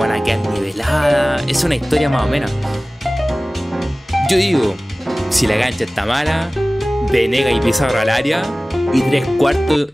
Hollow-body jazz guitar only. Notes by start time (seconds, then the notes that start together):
Already playing: G#4
0.88 D#5
1.02 D5
1.97 F5
2.12 D#5
3.06 F5
3.19 D#5
4.13 G5
4.26 F5
6.56 G4
6.82 G#4
7.10 G4
7.38 G#4
7.65 C5
7.90 C#5
8.74 F4
9.01 G4
9.27 F4
9.54 G4
9.70 A#4